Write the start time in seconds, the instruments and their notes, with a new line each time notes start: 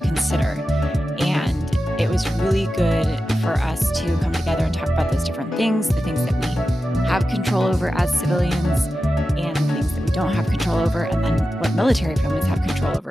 Already playing: ambient pad D3 A3 E4 F#4 C#5, grand piano C#4 D4 F#4 A4 C#5, downlifter
0.04 fingered electric bass D3, supersaw synth F#5, kick, closed hi-hat
0.16 fingered electric bass D2, snare, clap, closed hi-hat, tambourine
0.30 grand piano C#4 D4 F#4 A4 C#5, supersaw synth E5, closed hi-hat
0.42 fingered electric bass D3, kick, closed hi-hat, tambourine
0.56 supersaw synth D5, closed hi-hat
0.68 fingered electric bass D2, supersaw synth E5, closed hi-hat, tambourine
0.82 grand piano C#4 D4 F#4 A4 C#5, closed hi-hat
0.94 fingered electric bass D3, supersaw synth D5, kick, closed hi-hat
1.08 closed hi-hat
1.20 fingered electric bass D3, snare, clap, closed hi-hat, tambourine
1.34 grand piano C#4 D4 F#4 A4 C#5, closed hi-hat
1.47 fingered electric bass E1, kick, open hi-hat, tambourine
1.61 closed hi-hat
1.73 fingered electric bass A1, ambient pad F#4, supersaw synth C#5, kick, closed hi-hat, tambourine
1.86 grand piano C#4 E4 F#4 A4 C#5, closed hi-hat
1.99 fingered electric bass A2, closed hi-hat, tambourine
2.13 fingered electric bass A2, supersaw synth F#5, kick, closed hi-hat
2.25 fingered electric bass A1, snare, clap, closed hi-hat, tambourine
2.39 grand piano C#4 E4 F#4 A4 C#5, supersaw synth E5, closed hi-hat
2.51 fingered electric bass A2, kick, closed hi-hat, tambourine
2.65 supersaw synth C#5, closed hi-hat
2.77 fingered electric bass A1, supersaw synth E5, closed hi-hat
2.91 grand piano C#4 E4 F#4 A4 C#5, closed hi-hat
3.03 fingered electric bass A2, supersaw synth F#5, kick, closed hi-hat, tambourine
3.17 closed hi-hat
3.29 fingered electric bass A2, snare, clap, closed hi-hat, tambourine
3.43 grand piano C#4 E4 F#4 A4 C#5, closed hi-hat
3.55 fingered electric bass B1, kick, open hi-hat, tambourine
3.70 closed hi-hat
3.81 fingered electric bass E1, ambient pad E3 B3 D4 G#4, supersaw synth D5, kick, closed hi-hat, tambourine
3.95 grand piano B3 D4 E4 G#4 B4, closed hi-hat
4.07 fingered electric bass E2, closed hi-hat, tambourine
4.21 fingered electric bass E2, supersaw synth F#5, kick, closed hi-hat
4.34 fingered electric bass E1, snare, clap, closed hi-hat, tambourine
4.47 grand piano B3 D4 E4 G#4 B4, supersaw synth E5, closed hi-hat
4.60 fingered electric bass E2, kick, closed hi-hat, tambourine
4.74 supersaw synth D5, closed hi-hat
4.86 fingered electric bass E1, supersaw synth E5, closed hi-hat
4.99 grand piano B3 D4 E4 G#4 D5, closed hi-hat
5.12 fingered electric bass E2, supersaw synth D5, kick, closed hi-hat, tambourine
5.26 closed hi-hat
5.52 grand piano B3 D4 E4 G#4 B4
5.90 fingered electric bass B1, ambient pad A3 B3, supersaw synth D5, kick, closed hi-hat, tambourine
6.04 grand piano B3 D4 F#4 A4 B4, closed hi-hat
6.16 fingered electric bass B2, closed hi-hat, tambourine
6.30 fingered electric bass B2, supersaw synth F#5, kick, closed hi-hat
6.42 fingered electric bass B1, snare, clap, closed hi-hat, tambourine
6.56 grand piano B3 D4 F#4 A4 C#5, supersaw synth E5, closed hi-hat
6.68 fingered electric bass B2, kick, closed hi-hat, tambourine
6.82 supersaw synth D5, closed hi-hat
6.95 fingered electric bass B1, supersaw synth E5, closed hi-hat, tambourine
7.08 grand piano B3 D4 F#4 A4 B4, closed hi-hat
7.21 fingered electric bass B2, supersaw synth F#5, kick, closed hi-hat
7.34 closed hi-hat
7.47 fingered electric bass B2, snare, clap, closed hi-hat, tambourine
7.60 grand piano B3 D4 F#4 A4 B4, closed hi-hat
7.73 fingered electric bass A1, kick, open hi-hat, tambourine
7.87 closed hi-hat
7.99 fingered electric bass D2, ambient pad D3 E4 F#4 C#5, supersaw synth D5, kick, closed hi-hat, tambourine
8.12 grand piano C#4 D4 F#4 A4 C#5, closed hi-hat
8.25 fingered electric bass D3, closed hi-hat, tambourine
8.39 fingered electric bass D3, supersaw synth F#5, kick, closed hi-hat
8.51 fingered electric bass D2, snare, clap, closed hi-hat, tambourine
8.64 grand piano C#4 D4 F#4 A4 C#5, supersaw synth E5, closed hi-hat
8.77 fingered electric bass D3, kick, closed hi-hat, tambourine
8.91 supersaw synth D5, closed hi-hat
9.03 fingered electric bass D2, supersaw synth E5, closed hi-hat
9.17 grand piano C#4 D4 F#4 A4 C#5, closed hi-hat
9.29 fingered electric bass D3, supersaw synth D5, kick, closed hi-hat
9.43 closed hi-hat
9.55 fingered electric bass D3, snare, clap, closed hi-hat, tambourine
9.69 grand piano C#4 D4 F#4 A4 C#5, closed hi-hat
9.81 fingered electric bass E1, kick, open hi-hat, tambourine
9.95 closed hi-hat
10.07 fingered electric bass A1, ambient pad C#4, supersaw synth C#5, kick, closed hi-hat, tambourine
10.21 grand piano C#4 E4 F#4 A4 C#5, closed hi-hat
10.33 fingered electric bass A2, closed hi-hat, tambourine
10.47 fingered electric bass A2, supersaw synth F#5, kick, closed hi-hat
10.60 fingered electric bass A1, snare, clap, closed hi-hat, tambourine
10.73 grand piano C#4 E4 F#4 A4 C#5, supersaw synth E5, closed hi-hat
10.86 fingered electric bass A2, kick, closed hi-hat, tambourine
11.00 supersaw synth C#5, closed hi-hat
11.12 fingered electric bass A1, supersaw synth E5, closed hi-hat
11.25 grand piano C#4 E4 F#4 A4 E5, closed hi-hat
11.38 fingered electric bass A2, supersaw synth F#5, kick, closed hi-hat
11.52 closed hi-hat
11.64 fingered electric bass A2, snare, clap, closed hi-hat, tambourine
11.78 grand piano C#4 E4 F#4 A4 C#5, closed hi-hat
11.90 fingered electric bass C#2, kick, open hi-hat, tambourine
12.04 closed hi-hat
12.16 fingered electric bass F#1, ambient pad F#3 E4 G#4 A#4, supersaw synth C#5, kick, closed hi-hat, tambourine
12.30 grand piano C#4 E4 F#4 A#4 C#5, closed hi-hat
12.42 fingered electric bass F#2, closed hi-hat, tambourine
12.56 fingered electric bass F#2, supersaw synth F#5, kick, closed hi-hat
12.68 fingered electric bass F#1, snare, clap, closed hi-hat, tambourine
12.82 grand piano C#4 E4 F#4 A#4 C#5, supersaw synth E5, closed hi-hat
12.94 fingered electric bass F#2, kick, closed hi-hat, tambourine